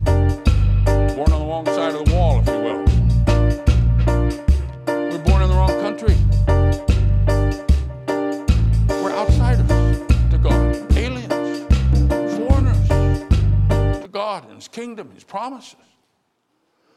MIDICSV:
0, 0, Header, 1, 4, 480
1, 0, Start_track
1, 0, Tempo, 802139
1, 1719, Time_signature, 4, 2, 24, 8
1, 8409, End_track
2, 0, Start_track
2, 0, Title_t, "Upright piano"
2, 0, Program_c, 0, 0
2, 37, Note_on_c, 0, 62, 93
2, 39, Note_on_c, 0, 67, 88
2, 42, Note_on_c, 0, 70, 89
2, 44, Note_on_c, 0, 74, 100
2, 161, Note_off_c, 0, 62, 0
2, 162, Note_off_c, 0, 67, 0
2, 163, Note_off_c, 0, 70, 0
2, 164, Note_off_c, 0, 74, 0
2, 515, Note_on_c, 0, 62, 92
2, 517, Note_on_c, 0, 67, 85
2, 520, Note_on_c, 0, 70, 80
2, 521, Note_on_c, 0, 74, 100
2, 639, Note_off_c, 0, 62, 0
2, 640, Note_off_c, 0, 67, 0
2, 642, Note_off_c, 0, 70, 0
2, 642, Note_off_c, 0, 74, 0
2, 994, Note_on_c, 0, 62, 100
2, 996, Note_on_c, 0, 67, 87
2, 998, Note_on_c, 0, 70, 89
2, 1001, Note_on_c, 0, 74, 111
2, 1118, Note_off_c, 0, 62, 0
2, 1120, Note_off_c, 0, 67, 0
2, 1120, Note_off_c, 0, 70, 0
2, 1122, Note_off_c, 0, 74, 0
2, 1475, Note_on_c, 0, 62, 86
2, 1476, Note_on_c, 0, 67, 81
2, 1479, Note_on_c, 0, 70, 79
2, 1481, Note_on_c, 0, 74, 103
2, 1599, Note_off_c, 0, 62, 0
2, 1600, Note_off_c, 0, 67, 0
2, 1601, Note_off_c, 0, 70, 0
2, 1602, Note_off_c, 0, 74, 0
2, 1610, Note_on_c, 0, 62, 69
2, 1613, Note_on_c, 0, 67, 63
2, 1615, Note_on_c, 0, 70, 68
2, 1618, Note_on_c, 0, 74, 72
2, 1706, Note_off_c, 0, 62, 0
2, 1708, Note_off_c, 0, 67, 0
2, 1709, Note_off_c, 0, 70, 0
2, 1710, Note_off_c, 0, 74, 0
2, 1957, Note_on_c, 0, 62, 95
2, 1959, Note_on_c, 0, 65, 86
2, 1961, Note_on_c, 0, 70, 84
2, 1964, Note_on_c, 0, 74, 105
2, 2080, Note_off_c, 0, 62, 0
2, 2081, Note_off_c, 0, 65, 0
2, 2082, Note_off_c, 0, 70, 0
2, 2083, Note_off_c, 0, 74, 0
2, 2434, Note_on_c, 0, 62, 92
2, 2436, Note_on_c, 0, 65, 91
2, 2438, Note_on_c, 0, 70, 87
2, 2440, Note_on_c, 0, 74, 95
2, 2558, Note_off_c, 0, 62, 0
2, 2559, Note_off_c, 0, 65, 0
2, 2561, Note_off_c, 0, 70, 0
2, 2562, Note_off_c, 0, 74, 0
2, 2915, Note_on_c, 0, 62, 90
2, 2916, Note_on_c, 0, 65, 88
2, 2920, Note_on_c, 0, 70, 89
2, 2921, Note_on_c, 0, 74, 103
2, 3039, Note_off_c, 0, 62, 0
2, 3040, Note_off_c, 0, 65, 0
2, 3042, Note_off_c, 0, 70, 0
2, 3042, Note_off_c, 0, 74, 0
2, 3396, Note_on_c, 0, 62, 89
2, 3399, Note_on_c, 0, 65, 78
2, 3401, Note_on_c, 0, 70, 77
2, 3403, Note_on_c, 0, 74, 100
2, 3520, Note_off_c, 0, 62, 0
2, 3521, Note_off_c, 0, 65, 0
2, 3522, Note_off_c, 0, 70, 0
2, 3523, Note_off_c, 0, 74, 0
2, 3874, Note_on_c, 0, 62, 93
2, 3877, Note_on_c, 0, 67, 84
2, 3881, Note_on_c, 0, 70, 91
2, 3881, Note_on_c, 0, 74, 109
2, 3999, Note_off_c, 0, 62, 0
2, 4000, Note_off_c, 0, 67, 0
2, 4002, Note_off_c, 0, 70, 0
2, 4002, Note_off_c, 0, 74, 0
2, 4351, Note_on_c, 0, 62, 90
2, 4354, Note_on_c, 0, 67, 81
2, 4357, Note_on_c, 0, 70, 80
2, 4358, Note_on_c, 0, 74, 103
2, 4478, Note_off_c, 0, 62, 0
2, 4479, Note_off_c, 0, 67, 0
2, 4481, Note_off_c, 0, 70, 0
2, 4481, Note_off_c, 0, 74, 0
2, 4833, Note_on_c, 0, 62, 98
2, 4836, Note_on_c, 0, 67, 86
2, 4838, Note_on_c, 0, 70, 88
2, 4841, Note_on_c, 0, 74, 100
2, 4959, Note_off_c, 0, 62, 0
2, 4960, Note_off_c, 0, 67, 0
2, 4961, Note_off_c, 0, 70, 0
2, 4963, Note_off_c, 0, 74, 0
2, 5319, Note_on_c, 0, 62, 84
2, 5320, Note_on_c, 0, 67, 80
2, 5324, Note_on_c, 0, 70, 78
2, 5326, Note_on_c, 0, 74, 95
2, 5442, Note_off_c, 0, 62, 0
2, 5443, Note_off_c, 0, 67, 0
2, 5444, Note_off_c, 0, 70, 0
2, 5446, Note_off_c, 0, 74, 0
2, 5455, Note_on_c, 0, 62, 71
2, 5456, Note_on_c, 0, 67, 61
2, 5459, Note_on_c, 0, 70, 62
2, 5461, Note_on_c, 0, 74, 76
2, 5550, Note_off_c, 0, 62, 0
2, 5551, Note_off_c, 0, 67, 0
2, 5552, Note_off_c, 0, 70, 0
2, 5553, Note_off_c, 0, 74, 0
2, 5800, Note_on_c, 0, 62, 94
2, 5803, Note_on_c, 0, 65, 83
2, 5806, Note_on_c, 0, 70, 82
2, 5807, Note_on_c, 0, 74, 102
2, 5923, Note_off_c, 0, 62, 0
2, 5924, Note_off_c, 0, 65, 0
2, 5926, Note_off_c, 0, 70, 0
2, 5927, Note_off_c, 0, 74, 0
2, 6281, Note_on_c, 0, 62, 94
2, 6284, Note_on_c, 0, 65, 85
2, 6286, Note_on_c, 0, 70, 87
2, 6289, Note_on_c, 0, 74, 102
2, 6404, Note_off_c, 0, 62, 0
2, 6405, Note_off_c, 0, 65, 0
2, 6406, Note_off_c, 0, 70, 0
2, 6408, Note_off_c, 0, 74, 0
2, 6762, Note_on_c, 0, 62, 97
2, 6765, Note_on_c, 0, 65, 86
2, 6767, Note_on_c, 0, 70, 85
2, 6768, Note_on_c, 0, 74, 106
2, 6884, Note_off_c, 0, 62, 0
2, 6886, Note_off_c, 0, 65, 0
2, 6887, Note_off_c, 0, 70, 0
2, 6887, Note_off_c, 0, 74, 0
2, 7239, Note_on_c, 0, 62, 84
2, 7243, Note_on_c, 0, 65, 78
2, 7245, Note_on_c, 0, 70, 80
2, 7249, Note_on_c, 0, 74, 92
2, 7363, Note_off_c, 0, 62, 0
2, 7365, Note_off_c, 0, 65, 0
2, 7366, Note_off_c, 0, 70, 0
2, 7368, Note_off_c, 0, 74, 0
2, 7718, Note_on_c, 0, 62, 94
2, 7720, Note_on_c, 0, 67, 81
2, 7723, Note_on_c, 0, 70, 90
2, 7724, Note_on_c, 0, 74, 101
2, 7842, Note_off_c, 0, 62, 0
2, 7843, Note_off_c, 0, 67, 0
2, 7845, Note_off_c, 0, 70, 0
2, 7845, Note_off_c, 0, 74, 0
2, 8196, Note_on_c, 0, 62, 93
2, 8200, Note_on_c, 0, 67, 83
2, 8201, Note_on_c, 0, 70, 83
2, 8204, Note_on_c, 0, 74, 105
2, 8321, Note_off_c, 0, 62, 0
2, 8323, Note_off_c, 0, 67, 0
2, 8324, Note_off_c, 0, 70, 0
2, 8325, Note_off_c, 0, 74, 0
2, 8409, End_track
3, 0, Start_track
3, 0, Title_t, "Fingered electric bass"
3, 0, Program_c, 1, 33
3, 48, Note_on_c, 1, 29, 83
3, 169, Note_off_c, 1, 29, 0
3, 283, Note_on_c, 1, 31, 89
3, 633, Note_off_c, 1, 31, 0
3, 1239, Note_on_c, 1, 33, 85
3, 1460, Note_off_c, 1, 33, 0
3, 1719, Note_on_c, 1, 34, 105
3, 1940, Note_off_c, 1, 34, 0
3, 1961, Note_on_c, 1, 33, 89
3, 2085, Note_off_c, 1, 33, 0
3, 2201, Note_on_c, 1, 34, 82
3, 2552, Note_off_c, 1, 34, 0
3, 3158, Note_on_c, 1, 36, 89
3, 3380, Note_off_c, 1, 36, 0
3, 3640, Note_on_c, 1, 31, 101
3, 3861, Note_off_c, 1, 31, 0
3, 3876, Note_on_c, 1, 29, 91
3, 4003, Note_off_c, 1, 29, 0
3, 4123, Note_on_c, 1, 31, 89
3, 4473, Note_off_c, 1, 31, 0
3, 5082, Note_on_c, 1, 33, 84
3, 5303, Note_off_c, 1, 33, 0
3, 5561, Note_on_c, 1, 34, 105
3, 5783, Note_off_c, 1, 34, 0
3, 5805, Note_on_c, 1, 33, 88
3, 5928, Note_off_c, 1, 33, 0
3, 6044, Note_on_c, 1, 34, 80
3, 6395, Note_off_c, 1, 34, 0
3, 7007, Note_on_c, 1, 36, 83
3, 7226, Note_off_c, 1, 36, 0
3, 7483, Note_on_c, 1, 31, 103
3, 7704, Note_off_c, 1, 31, 0
3, 7724, Note_on_c, 1, 29, 90
3, 7848, Note_off_c, 1, 29, 0
3, 7965, Note_on_c, 1, 31, 92
3, 8316, Note_off_c, 1, 31, 0
3, 8409, End_track
4, 0, Start_track
4, 0, Title_t, "Drums"
4, 36, Note_on_c, 9, 42, 73
4, 96, Note_off_c, 9, 42, 0
4, 173, Note_on_c, 9, 42, 55
4, 233, Note_off_c, 9, 42, 0
4, 271, Note_on_c, 9, 42, 88
4, 280, Note_on_c, 9, 36, 106
4, 281, Note_on_c, 9, 37, 100
4, 331, Note_off_c, 9, 42, 0
4, 340, Note_off_c, 9, 36, 0
4, 341, Note_off_c, 9, 37, 0
4, 517, Note_on_c, 9, 42, 84
4, 577, Note_off_c, 9, 42, 0
4, 648, Note_on_c, 9, 42, 54
4, 708, Note_off_c, 9, 42, 0
4, 755, Note_on_c, 9, 42, 83
4, 761, Note_on_c, 9, 36, 100
4, 814, Note_off_c, 9, 42, 0
4, 821, Note_off_c, 9, 36, 0
4, 991, Note_on_c, 9, 42, 64
4, 1050, Note_off_c, 9, 42, 0
4, 1135, Note_on_c, 9, 42, 53
4, 1195, Note_off_c, 9, 42, 0
4, 1231, Note_on_c, 9, 42, 96
4, 1238, Note_on_c, 9, 36, 113
4, 1243, Note_on_c, 9, 37, 127
4, 1291, Note_off_c, 9, 42, 0
4, 1298, Note_off_c, 9, 36, 0
4, 1303, Note_off_c, 9, 37, 0
4, 1375, Note_on_c, 9, 42, 50
4, 1435, Note_off_c, 9, 42, 0
4, 1471, Note_on_c, 9, 42, 82
4, 1531, Note_off_c, 9, 42, 0
4, 1714, Note_on_c, 9, 42, 91
4, 1718, Note_on_c, 9, 36, 124
4, 1774, Note_off_c, 9, 42, 0
4, 1778, Note_off_c, 9, 36, 0
4, 1852, Note_on_c, 9, 42, 54
4, 1912, Note_off_c, 9, 42, 0
4, 1956, Note_on_c, 9, 42, 79
4, 1963, Note_on_c, 9, 37, 62
4, 2015, Note_off_c, 9, 42, 0
4, 2023, Note_off_c, 9, 37, 0
4, 2094, Note_on_c, 9, 42, 57
4, 2154, Note_off_c, 9, 42, 0
4, 2193, Note_on_c, 9, 42, 86
4, 2200, Note_on_c, 9, 36, 112
4, 2203, Note_on_c, 9, 37, 96
4, 2253, Note_off_c, 9, 42, 0
4, 2260, Note_off_c, 9, 36, 0
4, 2263, Note_off_c, 9, 37, 0
4, 2439, Note_on_c, 9, 42, 84
4, 2499, Note_off_c, 9, 42, 0
4, 2573, Note_on_c, 9, 42, 56
4, 2633, Note_off_c, 9, 42, 0
4, 2681, Note_on_c, 9, 42, 81
4, 2683, Note_on_c, 9, 36, 98
4, 2741, Note_off_c, 9, 42, 0
4, 2743, Note_off_c, 9, 36, 0
4, 2914, Note_on_c, 9, 42, 60
4, 2974, Note_off_c, 9, 42, 0
4, 3056, Note_on_c, 9, 42, 50
4, 3116, Note_off_c, 9, 42, 0
4, 3151, Note_on_c, 9, 42, 95
4, 3159, Note_on_c, 9, 36, 106
4, 3163, Note_on_c, 9, 37, 127
4, 3211, Note_off_c, 9, 42, 0
4, 3218, Note_off_c, 9, 36, 0
4, 3223, Note_off_c, 9, 37, 0
4, 3300, Note_on_c, 9, 42, 54
4, 3360, Note_off_c, 9, 42, 0
4, 3394, Note_on_c, 9, 42, 76
4, 3454, Note_off_c, 9, 42, 0
4, 3640, Note_on_c, 9, 36, 119
4, 3641, Note_on_c, 9, 42, 95
4, 3700, Note_off_c, 9, 36, 0
4, 3701, Note_off_c, 9, 42, 0
4, 3781, Note_on_c, 9, 42, 53
4, 3841, Note_off_c, 9, 42, 0
4, 3882, Note_on_c, 9, 42, 72
4, 3942, Note_off_c, 9, 42, 0
4, 4020, Note_on_c, 9, 42, 57
4, 4080, Note_off_c, 9, 42, 0
4, 4117, Note_on_c, 9, 42, 84
4, 4122, Note_on_c, 9, 36, 101
4, 4127, Note_on_c, 9, 37, 104
4, 4177, Note_off_c, 9, 42, 0
4, 4182, Note_off_c, 9, 36, 0
4, 4187, Note_off_c, 9, 37, 0
4, 4362, Note_on_c, 9, 42, 83
4, 4422, Note_off_c, 9, 42, 0
4, 4495, Note_on_c, 9, 42, 58
4, 4555, Note_off_c, 9, 42, 0
4, 4598, Note_on_c, 9, 42, 88
4, 4603, Note_on_c, 9, 36, 101
4, 4658, Note_off_c, 9, 42, 0
4, 4663, Note_off_c, 9, 36, 0
4, 4835, Note_on_c, 9, 42, 61
4, 4895, Note_off_c, 9, 42, 0
4, 4977, Note_on_c, 9, 42, 50
4, 5037, Note_off_c, 9, 42, 0
4, 5073, Note_on_c, 9, 42, 98
4, 5080, Note_on_c, 9, 36, 113
4, 5085, Note_on_c, 9, 37, 126
4, 5133, Note_off_c, 9, 42, 0
4, 5140, Note_off_c, 9, 36, 0
4, 5145, Note_off_c, 9, 37, 0
4, 5222, Note_on_c, 9, 42, 50
4, 5282, Note_off_c, 9, 42, 0
4, 5318, Note_on_c, 9, 46, 80
4, 5378, Note_off_c, 9, 46, 0
4, 5560, Note_on_c, 9, 42, 93
4, 5561, Note_on_c, 9, 36, 118
4, 5561, Note_on_c, 9, 60, 70
4, 5620, Note_off_c, 9, 36, 0
4, 5620, Note_off_c, 9, 42, 0
4, 5621, Note_off_c, 9, 60, 0
4, 5700, Note_on_c, 9, 42, 51
4, 5759, Note_off_c, 9, 42, 0
4, 5797, Note_on_c, 9, 42, 71
4, 5857, Note_off_c, 9, 42, 0
4, 5940, Note_on_c, 9, 42, 56
4, 6000, Note_off_c, 9, 42, 0
4, 6037, Note_on_c, 9, 42, 85
4, 6044, Note_on_c, 9, 36, 105
4, 6047, Note_on_c, 9, 37, 102
4, 6097, Note_off_c, 9, 42, 0
4, 6103, Note_off_c, 9, 36, 0
4, 6107, Note_off_c, 9, 37, 0
4, 6281, Note_on_c, 9, 60, 53
4, 6281, Note_on_c, 9, 61, 75
4, 6286, Note_on_c, 9, 42, 85
4, 6340, Note_off_c, 9, 60, 0
4, 6340, Note_off_c, 9, 61, 0
4, 6346, Note_off_c, 9, 42, 0
4, 6421, Note_on_c, 9, 42, 55
4, 6481, Note_off_c, 9, 42, 0
4, 6520, Note_on_c, 9, 60, 70
4, 6526, Note_on_c, 9, 42, 88
4, 6527, Note_on_c, 9, 36, 99
4, 6580, Note_off_c, 9, 60, 0
4, 6586, Note_off_c, 9, 42, 0
4, 6587, Note_off_c, 9, 36, 0
4, 6762, Note_on_c, 9, 42, 64
4, 6822, Note_off_c, 9, 42, 0
4, 6904, Note_on_c, 9, 42, 52
4, 6964, Note_off_c, 9, 42, 0
4, 7004, Note_on_c, 9, 42, 95
4, 7005, Note_on_c, 9, 36, 109
4, 7016, Note_on_c, 9, 37, 123
4, 7064, Note_off_c, 9, 36, 0
4, 7064, Note_off_c, 9, 42, 0
4, 7075, Note_off_c, 9, 37, 0
4, 7137, Note_on_c, 9, 60, 65
4, 7148, Note_on_c, 9, 42, 52
4, 7197, Note_off_c, 9, 60, 0
4, 7208, Note_off_c, 9, 42, 0
4, 7241, Note_on_c, 9, 42, 79
4, 7242, Note_on_c, 9, 61, 61
4, 7301, Note_off_c, 9, 42, 0
4, 7302, Note_off_c, 9, 61, 0
4, 7375, Note_on_c, 9, 60, 66
4, 7435, Note_off_c, 9, 60, 0
4, 7478, Note_on_c, 9, 60, 72
4, 7481, Note_on_c, 9, 36, 121
4, 7481, Note_on_c, 9, 42, 95
4, 7538, Note_off_c, 9, 60, 0
4, 7541, Note_off_c, 9, 36, 0
4, 7541, Note_off_c, 9, 42, 0
4, 7621, Note_on_c, 9, 42, 54
4, 7681, Note_off_c, 9, 42, 0
4, 7720, Note_on_c, 9, 42, 72
4, 7780, Note_off_c, 9, 42, 0
4, 7862, Note_on_c, 9, 42, 58
4, 7922, Note_off_c, 9, 42, 0
4, 7963, Note_on_c, 9, 42, 87
4, 7964, Note_on_c, 9, 36, 105
4, 7973, Note_on_c, 9, 37, 97
4, 8023, Note_off_c, 9, 42, 0
4, 8024, Note_off_c, 9, 36, 0
4, 8033, Note_off_c, 9, 37, 0
4, 8198, Note_on_c, 9, 60, 55
4, 8198, Note_on_c, 9, 61, 72
4, 8203, Note_on_c, 9, 42, 86
4, 8258, Note_off_c, 9, 60, 0
4, 8258, Note_off_c, 9, 61, 0
4, 8263, Note_off_c, 9, 42, 0
4, 8336, Note_on_c, 9, 42, 51
4, 8396, Note_off_c, 9, 42, 0
4, 8409, End_track
0, 0, End_of_file